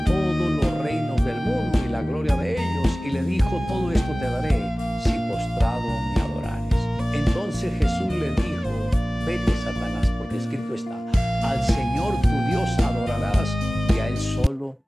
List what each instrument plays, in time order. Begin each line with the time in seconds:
Already playing: clean electric guitar A#3 D#4
0.06 fingered electric bass D#2, clean electric guitar D#3 G4, violin D#5, kick, closed hi-hat
0.34 clean electric guitar A#3
0.62 fingered electric bass D#3, clean electric guitar D#4, violin F5, kick, snare, closed hi-hat
0.90 fingered electric bass A#2, clean electric guitar G4
1.17 clean electric guitar A#3, violin G5, kick, closed hi-hat
1.46 fingered electric bass A#1, clean electric guitar D#4
1.73 fingered electric bass C2, clean electric guitar A#3, kick, snare, closed hi-hat
2.01 fingered electric bass D#2, clean electric guitar G4
2.29 fingered electric bass F2, clean electric guitar F2 G4, violin G#5, kick, closed hi-hat
2.57 fingered electric bass F2, clean electric guitar G#3, violin A#5, open hi-hat
2.84 clean electric guitar C4, kick, snare, closed hi-hat
3.12 fingered electric bass F2, open hi-hat
3.39 fingered electric bass C2, clean electric guitar G#3, violin G#5, kick, closed hi-hat
3.67 fingered electric bass A#1, clean electric guitar C4, open hi-hat
3.94 fingered electric bass C2, clean electric guitar G#3, violin G5, kick, snare, closed hi-hat
4.22 fingered electric bass A#1, clean electric guitar A#2, open hi-hat
4.50 fingered electric bass A#1, clean electric guitar A#2 F4, violin F5, kick, closed hi-hat
4.78 clean electric guitar A#3, violin F5, open hi-hat
5.05 fingered electric bass A#2, clean electric guitar D4, kick, snare, closed hi-hat
5.32 fingered electric bass A#1, clean electric guitar F4, open hi-hat
5.60 clean electric guitar A#3, violin A#5, kick, closed hi-hat
5.88 fingered electric bass C2, clean electric guitar D4, open hi-hat
6.15 fingered electric bass D2, clean electric guitar A#3, kick, snare, closed hi-hat
6.43 fingered electric bass G#1, clean electric guitar F4, open hi-hat
6.71 fingered electric bass A#1, clean electric guitar A#2 F4, violin A#4, kick, closed hi-hat
6.99 fingered electric bass A#1, clean electric guitar A#3, violin D5, open hi-hat
7.26 kick, snare, closed hi-hat
7.40 clean electric guitar D4
7.54 fingered electric bass A#1, clean electric guitar F4, open hi-hat
7.82 fingered electric bass F2, clean electric guitar A#3, violin F5, kick, closed hi-hat
8.09 fingered electric bass D#2, clean electric guitar D4, violin D#5, open hi-hat
8.37 fingered electric bass F2, clean electric guitar A#3, violin D5, kick, snare, closed hi-hat
8.64 fingered electric bass G#1, clean electric guitar F4, violin C5, open hi-hat
8.92 fingered electric bass A#1, clean electric guitar A#2 F4, violin D5, kick, closed hi-hat
9.20 clean electric guitar A#3, open hi-hat
9.47 clean electric guitar D4, kick, snare, closed hi-hat
9.75 fingered electric bass A#1, clean electric guitar F4, open hi-hat
10.03 clean electric guitar A#3, kick, closed hi-hat
10.30 fingered electric bass A#2, clean electric guitar C4, open hi-hat
10.45 clean electric guitar D4
10.59 clean electric guitar A#3
10.86 clean electric guitar F4
11.13 fingered electric bass A#1, clean electric guitar A#2, violin F5, kick, crash, tambourine
11.41 clean electric guitar A#3, open hi-hat, tambourine
11.55 fingered electric bass C2
11.68 clean electric guitar F4, violin G#5, kick, snare, closed hi-hat, tambourine
11.96 clean electric guitar C4, open hi-hat, tambourine
12.23 fingered electric bass A#2, clean electric guitar F3, violin G5, kick, closed hi-hat, tambourine
12.51 fingered electric bass A#1, clean electric guitar F4, open hi-hat, tambourine
12.78 clean electric guitar A#3, violin F5, kick, snare, closed hi-hat, tambourine
13.06 fingered electric bass G1, clean electric guitar F4, violin D#5, open hi-hat
13.34 fingered electric bass G#1, clean electric guitar G#3, kick, closed hi-hat, tambourine
13.61 clean electric guitar C4, open hi-hat, tambourine
13.75 fingered electric bass G#1
13.89 clean electric guitar G4, kick, snare, closed hi-hat, tambourine
14.16 clean electric guitar D#4, open hi-hat, tambourine
14.44 tambourine